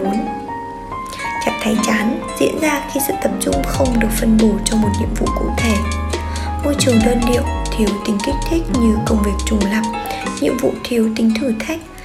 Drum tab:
HH |--------------------------------|--------------------------------|x---x-x-----x---x-----x---x-----|x-----xxxx--x---x---x---------x-|
SD |--------------------------------|--------------------------------|----------------o---------------|----------------o-----------r---|

HH |x---x-x-----x---x-----x---x-----|x-----x-----x---x---x-------o-x-|
SD |----------------o---------------|----------------o-----------r---|